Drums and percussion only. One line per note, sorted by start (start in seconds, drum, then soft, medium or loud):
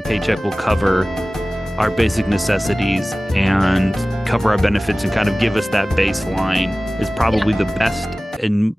0.05 pandeiro medium
0.05 shaker medium
0.05 surdo medium
0.22 pandeiro soft
0.22 tamborim medium
0.22 shaker soft
0.36 pandeiro medium
0.52 pandeiro medium
0.52 tamborim medium
0.52 shaker medium
0.52 surdo soft
0.70 pandeiro medium
0.70 shaker medium
0.70 surdo loud
0.86 pandeiro soft
0.86 tamborim medium
0.86 shaker soft
1.01 pandeiro soft
1.17 pandeiro medium
1.17 tamborim medium
1.17 shaker medium
1.17 surdo soft
1.34 pandeiro medium
1.34 tamborim medium
1.34 shaker medium
1.34 surdo medium
1.51 pandeiro soft
1.51 shaker soft
1.66 pandeiro medium
1.66 shaker medium
1.82 pandeiro medium
1.82 shaker medium
1.82 surdo soft
2.00 pandeiro medium
2.00 tamborim medium
2.00 shaker medium
2.00 surdo loud
2.17 pandeiro soft
2.17 shaker soft
2.32 pandeiro soft
2.32 tamborim medium
2.47 pandeiro medium
2.47 shaker medium
2.47 surdo soft
2.65 pandeiro medium
2.65 shaker medium
2.65 surdo medium
2.82 pandeiro soft
2.82 tamborim medium
2.82 shaker soft
2.96 pandeiro medium
2.96 shaker medium
3.12 pandeiro medium
3.12 tamborim medium
3.12 shaker medium
3.12 surdo soft
3.29 pandeiro medium
3.29 shaker medium
3.29 surdo loud
3.46 pandeiro soft
3.46 tamborim medium
3.46 shaker soft
3.60 pandeiro medium
3.76 pandeiro medium
3.76 tamborim medium
3.76 shaker medium
3.76 surdo soft
3.94 pandeiro medium
3.94 tamborim medium
3.94 shaker medium
3.94 surdo medium
4.10 pandeiro soft
4.10 shaker soft
4.25 pandeiro medium
4.40 pandeiro medium
4.40 shaker medium
4.40 surdo soft
4.58 pandeiro medium
4.58 tamborim medium
4.58 shaker medium
4.58 surdo loud
4.75 pandeiro soft
4.75 shaker soft
4.90 pandeiro medium
4.90 tamborim medium
5.06 pandeiro medium
5.06 shaker medium
5.06 surdo soft
5.24 pandeiro medium
5.24 shaker medium
5.24 surdo medium
5.41 pandeiro soft
5.41 tamborim medium
5.41 shaker soft
5.57 pandeiro soft
5.57 shaker medium
5.57 surdo soft
5.72 pandeiro medium
5.72 tamborim medium
5.72 shaker medium
5.72 surdo soft
5.91 pandeiro medium
5.91 shaker medium
5.91 surdo loud
6.08 pandeiro soft
6.08 tamborim medium
6.08 shaker soft
6.22 pandeiro medium
6.22 shaker medium
6.38 pandeiro medium
6.38 tamborim medium
6.38 shaker medium
6.38 surdo soft
6.55 pandeiro medium
6.55 tamborim medium
6.55 shaker medium
6.55 surdo medium
6.72 pandeiro soft
6.72 shaker soft
6.87 pandeiro medium
6.87 shaker medium
7.03 pandeiro medium
7.03 shaker medium
7.03 surdo soft
7.21 pandeiro medium
7.21 tamborim medium
7.21 shaker medium
7.21 surdo loud
7.38 pandeiro soft
7.38 shaker soft
7.53 pandeiro medium
7.53 tamborim medium
7.68 pandeiro medium
7.68 shaker medium
7.68 surdo soft
7.86 pandeiro medium
7.86 shaker medium
7.86 surdo medium
8.03 pandeiro soft
8.03 tamborim medium
8.03 shaker soft
8.18 pandeiro medium
8.33 pandeiro medium
8.33 tamborim medium
8.33 shaker medium
8.33 surdo soft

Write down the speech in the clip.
paycheck will cover our basic necessities and cover our benefits and kind of give us that baseline is probably yeah. the best and